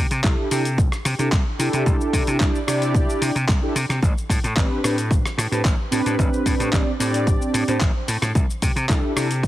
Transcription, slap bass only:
0.11 0.20 C3 loud
0.24 0.34 C2 loud
0.51 0.80 C3 medium
0.78 0.88 C2 medium
1.05 1.15 C3 medium
1.19 1.28 C3 medium
1.32 1.42 C2 loud
1.59 1.69 C3 medium
1.73 1.82 C3 medium
1.86 1.96 C2 loud
2.13 2.23 C3 loud
2.27 2.36 C3 loud
2.40 2.50 C2 medium
2.68 2.96 C3 medium
2.95 3.04 C2 medium
3.22 3.31 C3 medium
3.35 3.44 C3 medium
3.48 3.58 C2 medium
3.75 3.85 C3 loud
3.89 3.98 C3 medium
4.03 4.12 A1 medium
4.30 4.39 A2 loud
4.44 4.53 A2 loud
4.57 4.66 A1 loud
4.84 5.12 A2 medium
5.11 5.20 A1 medium
5.38 5.47 A2 medium
5.52 5.61 A2 medium
5.65 5.74 A1 loud
5.92 6.01 A2 medium
6.06 6.15 A2 medium
6.19 6.28 A1 loud
6.46 6.55 A2 medium
6.59 6.69 A2 loud
6.73 6.82 A1 loud
7.00 7.28 A2 medium
7.27 7.36 A1 medium
7.54 7.63 A2 medium
7.68 7.77 A2 medium
7.81 7.90 A1 loud
8.08 8.17 A2 medium
8.22 8.31 A2 medium
8.35 8.44 C2 loud
8.62 8.72 C3 loud
8.76 8.85 C3 loud
8.89 8.99 C2 loud
9.16 9.45 C3 medium
9.43 9.48 C2 medium

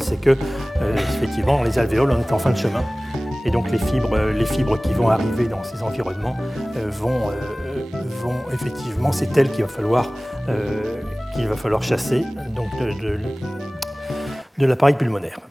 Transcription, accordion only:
0.53 0.56 C#5 medium
0.58 0.91 D5 loud
0.91 1.25 E5 loud
1.26 1.43 G5 loud
1.43 1.60 A5 medium
1.59 1.77 E5 medium
1.90 1.92 C#5 medium
1.95 2.28 D5 medium
2.28 2.61 E5 loud
2.62 2.79 G5 medium
2.79 2.94 A5 medium
2.96 3.13 A5 loud
3.26 3.29 A5 medium
3.30 3.64 A#5 loud
3.64 3.81 F5 medium
3.81 3.96 D5 medium
3.97 4.98 D5 loud
5.18 5.34 B4 loud
5.36 5.52 D5 medium
5.53 5.69 D5 medium
5.71 6.02 E5 medium
6.05 6.22 F#5 medium
6.21 6.39 G5 medium
6.38 6.54 D5 medium
6.56 6.72 E5 medium
6.72 6.80 D5 medium
6.90 6.98 E5 medium
7.06 7.71 C5 medium
7.93 8.01 E5 medium
8.11 8.26 C5 medium
8.28 8.44 C5 medium
8.44 8.80 B4 medium
8.78 8.94 A4 medium
8.96 9.13 A4 medium
9.13 9.29 D5 medium
9.30 9.46 C5 medium
9.47 9.65 D5 medium
9.65 9.81 B4 medium
9.82 10.46 D5 medium
10.67 10.83 B4 medium
10.84 11.01 D5 medium
11.02 11.18 D5 medium
11.18 11.54 E5 medium
11.53 11.60 F#5 medium
12.04 12.20 E5 medium
12.22 12.29 G5 medium
12.38 12.46 G5 medium
12.55 12.91 A5 medium
12.91 12.98 B5 medium
13.42 13.58 B4 medium
13.59 13.91 D5 medium
13.93 14.25 D5 loud
14.28 14.42 E5 medium

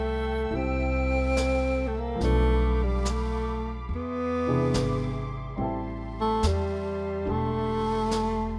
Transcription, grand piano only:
0.00 2.18 G3 soft
0.00 0.49 E4 soft
0.00 2.21 F4 soft
0.00 2.23 A4 soft
0.50 2.20 E4 soft
0.50 2.21 G4 soft
2.15 3.87 F3 soft
2.15 3.89 B3 soft
2.23 3.91 D4 soft
2.23 3.93 A4 soft
4.46 5.58 C3 soft
4.46 5.58 E3 soft
4.46 5.58 D4 soft
4.46 5.59 G#4 soft
5.56 8.59 G3 soft
5.56 8.59 C4 soft
5.56 8.59 E4 soft
5.61 7.27 A4 medium
7.25 8.59 D4 soft
7.25 8.59 G4 soft
7.25 8.59 A4 soft

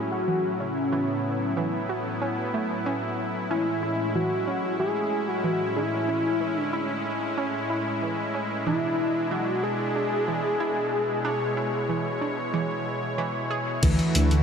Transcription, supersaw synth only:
0.00 8.63 A2 medium
0.00 3.46 F#3 medium
0.00 0.90 C#4 medium
0.00 13.79 E4 medium
0.92 3.48 B3 medium
3.51 13.79 G#3 medium
3.51 8.63 C#4 medium
8.67 13.79 B2 medium
8.67 11.22 D4 medium
11.25 13.80 C#5 medium
13.83 14.42 D3 medium
13.83 14.42 A3 medium
13.83 14.42 E4 medium
13.83 14.42 F#4 medium

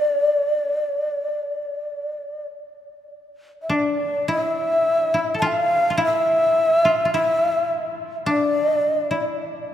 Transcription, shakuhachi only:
0.00 2.47 D5 loud
3.62 3.76 E5 medium
3.74 4.30 D5 medium
4.31 5.35 E5 medium
5.39 5.49 A5 medium
5.47 6.02 F5 loud
6.05 7.11 E5 loud
7.14 7.96 E5 medium
8.28 8.87 D5 medium
8.87 8.98 D#5 medium
8.98 9.34 D5 medium

